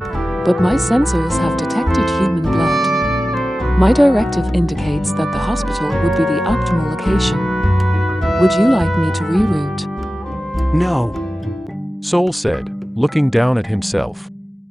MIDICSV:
0, 0, Header, 1, 5, 480
1, 0, Start_track
1, 0, Key_signature, 1, "minor"
1, 0, Tempo, 576369
1, 115, Time_signature, 2, 2, 24, 8
1, 6833, Tempo, 584226
1, 9678, End_track
2, 0, Start_track
2, 0, Title_t, "Trumpet"
2, 0, Program_c, 0, 56
2, 0, Note_on_c, 0, 69, 68
2, 125, Note_on_c, 0, 67, 82
2, 137, Note_off_c, 0, 69, 0
2, 485, Note_on_c, 0, 69, 78
2, 498, Note_off_c, 0, 67, 0
2, 854, Note_on_c, 0, 71, 74
2, 866, Note_off_c, 0, 69, 0
2, 1079, Note_off_c, 0, 71, 0
2, 1084, Note_on_c, 0, 72, 90
2, 1331, Note_on_c, 0, 71, 78
2, 1343, Note_off_c, 0, 72, 0
2, 1563, Note_off_c, 0, 71, 0
2, 1577, Note_on_c, 0, 72, 104
2, 1906, Note_off_c, 0, 72, 0
2, 2052, Note_on_c, 0, 74, 118
2, 2781, Note_on_c, 0, 72, 88
2, 2793, Note_off_c, 0, 74, 0
2, 3012, Note_on_c, 0, 71, 88
2, 3025, Note_off_c, 0, 72, 0
2, 3257, Note_on_c, 0, 66, 77
2, 3269, Note_off_c, 0, 71, 0
2, 3729, Note_off_c, 0, 66, 0
2, 4212, Note_on_c, 0, 74, 86
2, 4693, Note_on_c, 0, 71, 76
2, 4706, Note_off_c, 0, 74, 0
2, 4913, Note_on_c, 0, 73, 92
2, 4925, Note_off_c, 0, 71, 0
2, 5384, Note_on_c, 0, 72, 88
2, 5396, Note_off_c, 0, 73, 0
2, 5633, Note_on_c, 0, 70, 77
2, 5645, Note_off_c, 0, 72, 0
2, 5853, Note_on_c, 0, 69, 99
2, 5865, Note_off_c, 0, 70, 0
2, 6104, Note_on_c, 0, 71, 91
2, 6116, Note_off_c, 0, 69, 0
2, 6828, Note_off_c, 0, 71, 0
2, 6843, Note_on_c, 0, 76, 102
2, 7283, Note_off_c, 0, 76, 0
2, 7318, Note_on_c, 0, 71, 89
2, 7657, Note_on_c, 0, 69, 81
2, 7669, Note_off_c, 0, 71, 0
2, 7777, Note_on_c, 0, 67, 69
2, 7789, Note_off_c, 0, 69, 0
2, 8137, Note_off_c, 0, 67, 0
2, 8142, Note_on_c, 0, 67, 66
2, 8497, Note_on_c, 0, 72, 68
2, 8509, Note_off_c, 0, 67, 0
2, 9469, Note_off_c, 0, 72, 0
2, 9678, End_track
3, 0, Start_track
3, 0, Title_t, "Trumpet"
3, 0, Program_c, 1, 56
3, 0, Note_on_c, 1, 66, 64
3, 84, Note_on_c, 1, 64, 66
3, 97, Note_off_c, 1, 66, 0
3, 463, Note_on_c, 1, 66, 60
3, 476, Note_off_c, 1, 64, 0
3, 840, Note_on_c, 1, 67, 67
3, 852, Note_off_c, 1, 66, 0
3, 1064, Note_off_c, 1, 67, 0
3, 1069, Note_on_c, 1, 69, 61
3, 1320, Note_on_c, 1, 67, 66
3, 1333, Note_off_c, 1, 69, 0
3, 1547, Note_off_c, 1, 67, 0
3, 1552, Note_on_c, 1, 69, 87
3, 1893, Note_off_c, 1, 69, 0
3, 2042, Note_on_c, 1, 69, 90
3, 2763, Note_off_c, 1, 69, 0
3, 2763, Note_on_c, 1, 69, 78
3, 2995, Note_on_c, 1, 66, 77
3, 3008, Note_off_c, 1, 69, 0
3, 3255, Note_on_c, 1, 63, 56
3, 3267, Note_off_c, 1, 66, 0
3, 3728, Note_off_c, 1, 63, 0
3, 4194, Note_on_c, 1, 71, 57
3, 4674, Note_on_c, 1, 67, 58
3, 4687, Note_off_c, 1, 71, 0
3, 4919, Note_on_c, 1, 70, 63
3, 4932, Note_off_c, 1, 67, 0
3, 5393, Note_on_c, 1, 66, 70
3, 5406, Note_off_c, 1, 70, 0
3, 5646, Note_off_c, 1, 66, 0
3, 5646, Note_on_c, 1, 66, 62
3, 5877, Note_off_c, 1, 66, 0
3, 5877, Note_on_c, 1, 66, 70
3, 6124, Note_off_c, 1, 66, 0
3, 6124, Note_on_c, 1, 66, 67
3, 6838, Note_off_c, 1, 66, 0
3, 6851, Note_on_c, 1, 71, 71
3, 7287, Note_off_c, 1, 71, 0
3, 9678, End_track
4, 0, Start_track
4, 0, Title_t, "Nylon-string guitar"
4, 0, Program_c, 2, 24
4, 0, Note_on_c, 2, 55, 51
4, 0, Note_on_c, 2, 59, 47
4, 0, Note_on_c, 2, 62, 54
4, 0, Note_on_c, 2, 67, 46
4, 110, Note_off_c, 2, 55, 0
4, 113, Note_off_c, 2, 67, 0
4, 115, Note_on_c, 2, 47, 53
4, 116, Note_off_c, 2, 59, 0
4, 117, Note_on_c, 2, 40, 67
4, 118, Note_off_c, 2, 62, 0
4, 120, Note_on_c, 2, 52, 64
4, 120, Note_on_c, 2, 55, 66
4, 121, Note_on_c, 2, 59, 62
4, 123, Note_on_c, 2, 67, 72
4, 594, Note_off_c, 2, 52, 0
4, 599, Note_off_c, 2, 47, 0
4, 600, Note_off_c, 2, 40, 0
4, 602, Note_off_c, 2, 55, 0
4, 602, Note_off_c, 2, 59, 0
4, 603, Note_off_c, 2, 67, 0
4, 604, Note_on_c, 2, 52, 50
4, 613, Note_on_c, 2, 55, 53
4, 614, Note_on_c, 2, 67, 52
4, 617, Note_on_c, 2, 59, 56
4, 1066, Note_off_c, 2, 52, 0
4, 1072, Note_off_c, 2, 59, 0
4, 1076, Note_on_c, 2, 52, 59
4, 1078, Note_off_c, 2, 55, 0
4, 1079, Note_off_c, 2, 67, 0
4, 1082, Note_on_c, 2, 59, 57
4, 1082, Note_on_c, 2, 64, 67
4, 1083, Note_on_c, 2, 45, 71
4, 1083, Note_on_c, 2, 60, 78
4, 1549, Note_off_c, 2, 52, 0
4, 1557, Note_off_c, 2, 60, 0
4, 1559, Note_off_c, 2, 64, 0
4, 1559, Note_on_c, 2, 52, 53
4, 1561, Note_off_c, 2, 59, 0
4, 1562, Note_off_c, 2, 45, 0
4, 1567, Note_on_c, 2, 60, 63
4, 1569, Note_on_c, 2, 64, 59
4, 2039, Note_off_c, 2, 52, 0
4, 2039, Note_off_c, 2, 60, 0
4, 2043, Note_on_c, 2, 54, 68
4, 2044, Note_off_c, 2, 64, 0
4, 2045, Note_on_c, 2, 45, 64
4, 2047, Note_on_c, 2, 57, 79
4, 2049, Note_on_c, 2, 60, 81
4, 2054, Note_on_c, 2, 66, 78
4, 2509, Note_off_c, 2, 54, 0
4, 2509, Note_off_c, 2, 57, 0
4, 2517, Note_off_c, 2, 60, 0
4, 2519, Note_on_c, 2, 54, 50
4, 2519, Note_on_c, 2, 57, 64
4, 2520, Note_off_c, 2, 45, 0
4, 2525, Note_off_c, 2, 66, 0
4, 2527, Note_on_c, 2, 60, 53
4, 2535, Note_on_c, 2, 66, 64
4, 2757, Note_off_c, 2, 66, 0
4, 2762, Note_off_c, 2, 60, 0
4, 2763, Note_off_c, 2, 54, 0
4, 2763, Note_off_c, 2, 57, 0
4, 2767, Note_on_c, 2, 66, 39
4, 2772, Note_on_c, 2, 60, 38
4, 2774, Note_on_c, 2, 57, 38
4, 2992, Note_off_c, 2, 66, 0
4, 2993, Note_on_c, 2, 47, 69
4, 2993, Note_on_c, 2, 54, 64
4, 2996, Note_off_c, 2, 57, 0
4, 2997, Note_off_c, 2, 60, 0
4, 2999, Note_on_c, 2, 59, 61
4, 3000, Note_on_c, 2, 63, 63
4, 3002, Note_on_c, 2, 66, 71
4, 3474, Note_off_c, 2, 47, 0
4, 3474, Note_off_c, 2, 54, 0
4, 3477, Note_off_c, 2, 59, 0
4, 3477, Note_off_c, 2, 63, 0
4, 3478, Note_off_c, 2, 66, 0
4, 3486, Note_on_c, 2, 54, 47
4, 3491, Note_on_c, 2, 59, 53
4, 3493, Note_on_c, 2, 63, 56
4, 3499, Note_on_c, 2, 66, 53
4, 3722, Note_off_c, 2, 66, 0
4, 3727, Note_off_c, 2, 54, 0
4, 3729, Note_off_c, 2, 59, 0
4, 3731, Note_off_c, 2, 63, 0
4, 3732, Note_on_c, 2, 66, 32
4, 3740, Note_on_c, 2, 63, 29
4, 3748, Note_on_c, 2, 59, 32
4, 3963, Note_off_c, 2, 66, 0
4, 3967, Note_off_c, 2, 63, 0
4, 3969, Note_off_c, 2, 59, 0
4, 3970, Note_on_c, 2, 50, 79
4, 3972, Note_on_c, 2, 43, 65
4, 3979, Note_on_c, 2, 59, 65
4, 3979, Note_on_c, 2, 62, 89
4, 3980, Note_on_c, 2, 55, 61
4, 3983, Note_on_c, 2, 67, 76
4, 4437, Note_off_c, 2, 55, 0
4, 4437, Note_off_c, 2, 59, 0
4, 4445, Note_off_c, 2, 62, 0
4, 4447, Note_off_c, 2, 50, 0
4, 4447, Note_on_c, 2, 55, 52
4, 4447, Note_on_c, 2, 59, 52
4, 4448, Note_off_c, 2, 43, 0
4, 4450, Note_off_c, 2, 67, 0
4, 4455, Note_on_c, 2, 62, 52
4, 4460, Note_on_c, 2, 67, 66
4, 4690, Note_off_c, 2, 55, 0
4, 4690, Note_off_c, 2, 59, 0
4, 4693, Note_off_c, 2, 67, 0
4, 4694, Note_off_c, 2, 62, 0
4, 4703, Note_on_c, 2, 67, 42
4, 4706, Note_on_c, 2, 62, 35
4, 4712, Note_on_c, 2, 59, 35
4, 4715, Note_on_c, 2, 55, 33
4, 4926, Note_off_c, 2, 55, 0
4, 4927, Note_off_c, 2, 59, 0
4, 4929, Note_off_c, 2, 67, 0
4, 4930, Note_on_c, 2, 54, 72
4, 4930, Note_on_c, 2, 58, 67
4, 4931, Note_off_c, 2, 62, 0
4, 4932, Note_on_c, 2, 42, 64
4, 4934, Note_on_c, 2, 49, 61
4, 4935, Note_on_c, 2, 66, 71
4, 4937, Note_on_c, 2, 61, 68
4, 5398, Note_off_c, 2, 54, 0
4, 5404, Note_off_c, 2, 42, 0
4, 5404, Note_off_c, 2, 58, 0
4, 5406, Note_off_c, 2, 49, 0
4, 5406, Note_off_c, 2, 66, 0
4, 5407, Note_off_c, 2, 61, 0
4, 5408, Note_on_c, 2, 54, 50
4, 5417, Note_on_c, 2, 58, 47
4, 5419, Note_on_c, 2, 61, 62
4, 5425, Note_on_c, 2, 66, 49
4, 5864, Note_off_c, 2, 54, 0
4, 5872, Note_off_c, 2, 58, 0
4, 5874, Note_off_c, 2, 66, 0
4, 5874, Note_on_c, 2, 54, 78
4, 5875, Note_off_c, 2, 61, 0
4, 5875, Note_on_c, 2, 57, 73
4, 5876, Note_on_c, 2, 47, 63
4, 5879, Note_on_c, 2, 63, 76
4, 5884, Note_on_c, 2, 66, 68
4, 6337, Note_off_c, 2, 54, 0
4, 6344, Note_off_c, 2, 63, 0
4, 6346, Note_off_c, 2, 66, 0
4, 6347, Note_off_c, 2, 57, 0
4, 6347, Note_on_c, 2, 54, 49
4, 6354, Note_on_c, 2, 63, 57
4, 6355, Note_off_c, 2, 47, 0
4, 6356, Note_on_c, 2, 66, 59
4, 6357, Note_on_c, 2, 57, 61
4, 6597, Note_off_c, 2, 54, 0
4, 6598, Note_off_c, 2, 63, 0
4, 6599, Note_off_c, 2, 66, 0
4, 6602, Note_off_c, 2, 57, 0
4, 6608, Note_on_c, 2, 63, 38
4, 6609, Note_on_c, 2, 66, 46
4, 6619, Note_on_c, 2, 57, 32
4, 6839, Note_off_c, 2, 63, 0
4, 6839, Note_on_c, 2, 52, 69
4, 6840, Note_off_c, 2, 66, 0
4, 6840, Note_on_c, 2, 40, 66
4, 6842, Note_off_c, 2, 57, 0
4, 6842, Note_on_c, 2, 47, 63
4, 6846, Note_on_c, 2, 55, 84
4, 6847, Note_on_c, 2, 67, 65
4, 6848, Note_on_c, 2, 59, 79
4, 7306, Note_off_c, 2, 52, 0
4, 7314, Note_off_c, 2, 40, 0
4, 7315, Note_off_c, 2, 47, 0
4, 7315, Note_off_c, 2, 59, 0
4, 7316, Note_on_c, 2, 52, 52
4, 7317, Note_off_c, 2, 55, 0
4, 7320, Note_on_c, 2, 55, 62
4, 7325, Note_on_c, 2, 59, 56
4, 7327, Note_off_c, 2, 67, 0
4, 7331, Note_on_c, 2, 67, 51
4, 7550, Note_off_c, 2, 67, 0
4, 7557, Note_off_c, 2, 59, 0
4, 7559, Note_off_c, 2, 52, 0
4, 7560, Note_on_c, 2, 67, 43
4, 7561, Note_off_c, 2, 55, 0
4, 7567, Note_on_c, 2, 59, 45
4, 7568, Note_on_c, 2, 52, 37
4, 7571, Note_on_c, 2, 55, 37
4, 7793, Note_off_c, 2, 55, 0
4, 7794, Note_off_c, 2, 67, 0
4, 7795, Note_off_c, 2, 59, 0
4, 7798, Note_off_c, 2, 52, 0
4, 7798, Note_on_c, 2, 43, 49
4, 7803, Note_on_c, 2, 55, 50
4, 7804, Note_on_c, 2, 50, 55
4, 7804, Note_on_c, 2, 59, 59
4, 7804, Note_on_c, 2, 67, 53
4, 7808, Note_on_c, 2, 62, 53
4, 8277, Note_off_c, 2, 43, 0
4, 8277, Note_off_c, 2, 55, 0
4, 8280, Note_off_c, 2, 50, 0
4, 8280, Note_off_c, 2, 59, 0
4, 8280, Note_off_c, 2, 67, 0
4, 8282, Note_off_c, 2, 62, 0
4, 8287, Note_on_c, 2, 55, 47
4, 8292, Note_on_c, 2, 59, 38
4, 8295, Note_on_c, 2, 62, 41
4, 8297, Note_on_c, 2, 67, 53
4, 8510, Note_off_c, 2, 67, 0
4, 8517, Note_off_c, 2, 62, 0
4, 8520, Note_on_c, 2, 67, 29
4, 8526, Note_on_c, 2, 62, 34
4, 8527, Note_off_c, 2, 55, 0
4, 8529, Note_off_c, 2, 59, 0
4, 8538, Note_on_c, 2, 55, 25
4, 8538, Note_on_c, 2, 59, 27
4, 8754, Note_off_c, 2, 55, 0
4, 8755, Note_off_c, 2, 67, 0
4, 8758, Note_off_c, 2, 62, 0
4, 8761, Note_off_c, 2, 59, 0
4, 8763, Note_on_c, 2, 48, 59
4, 8764, Note_on_c, 2, 55, 49
4, 8765, Note_on_c, 2, 52, 56
4, 8772, Note_on_c, 2, 64, 60
4, 8778, Note_on_c, 2, 67, 52
4, 9228, Note_off_c, 2, 52, 0
4, 9232, Note_off_c, 2, 55, 0
4, 9235, Note_off_c, 2, 64, 0
4, 9236, Note_off_c, 2, 67, 0
4, 9238, Note_on_c, 2, 52, 49
4, 9239, Note_off_c, 2, 48, 0
4, 9242, Note_on_c, 2, 55, 59
4, 9245, Note_on_c, 2, 64, 59
4, 9246, Note_on_c, 2, 67, 56
4, 9473, Note_off_c, 2, 67, 0
4, 9481, Note_off_c, 2, 52, 0
4, 9482, Note_off_c, 2, 64, 0
4, 9483, Note_on_c, 2, 67, 38
4, 9484, Note_off_c, 2, 55, 0
4, 9492, Note_on_c, 2, 64, 39
4, 9497, Note_on_c, 2, 55, 29
4, 9678, Note_off_c, 2, 55, 0
4, 9678, Note_off_c, 2, 64, 0
4, 9678, Note_off_c, 2, 67, 0
4, 9678, End_track
5, 0, Start_track
5, 0, Title_t, "Upright bass"
5, 0, Program_c, 3, 32
5, 0, Note_on_c, 3, 28, 59
5, 101, Note_off_c, 3, 28, 0
5, 107, Note_on_c, 3, 28, 91
5, 271, Note_off_c, 3, 28, 0
5, 590, Note_on_c, 3, 35, 95
5, 906, Note_off_c, 3, 35, 0
5, 1080, Note_on_c, 3, 33, 89
5, 1240, Note_off_c, 3, 33, 0
5, 1551, Note_on_c, 3, 40, 89
5, 1865, Note_off_c, 3, 40, 0
5, 2031, Note_on_c, 3, 33, 99
5, 2193, Note_off_c, 3, 33, 0
5, 2512, Note_on_c, 3, 34, 92
5, 2824, Note_off_c, 3, 34, 0
5, 2997, Note_on_c, 3, 35, 86
5, 3156, Note_off_c, 3, 35, 0
5, 3482, Note_on_c, 3, 35, 82
5, 3793, Note_off_c, 3, 35, 0
5, 3956, Note_on_c, 3, 31, 81
5, 4117, Note_off_c, 3, 31, 0
5, 4443, Note_on_c, 3, 29, 88
5, 4755, Note_off_c, 3, 29, 0
5, 4925, Note_on_c, 3, 30, 97
5, 5083, Note_off_c, 3, 30, 0
5, 5402, Note_on_c, 3, 34, 95
5, 5711, Note_off_c, 3, 34, 0
5, 5877, Note_on_c, 3, 35, 91
5, 6036, Note_off_c, 3, 35, 0
5, 6357, Note_on_c, 3, 42, 97
5, 6669, Note_off_c, 3, 42, 0
5, 6850, Note_on_c, 3, 40, 97
5, 7004, Note_off_c, 3, 40, 0
5, 7323, Note_on_c, 3, 42, 90
5, 7632, Note_off_c, 3, 42, 0
5, 7803, Note_on_c, 3, 43, 70
5, 8113, Note_off_c, 3, 43, 0
5, 8279, Note_on_c, 3, 37, 62
5, 8590, Note_off_c, 3, 37, 0
5, 8751, Note_on_c, 3, 36, 77
5, 9064, Note_off_c, 3, 36, 0
5, 9229, Note_on_c, 3, 42, 67
5, 9543, Note_off_c, 3, 42, 0
5, 9678, End_track
0, 0, End_of_file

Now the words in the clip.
But my sensors have detected human blood. My directive indicates that the hospital would be the optimal location. Would you like me to reroute? No. Sol said, looking down at himself.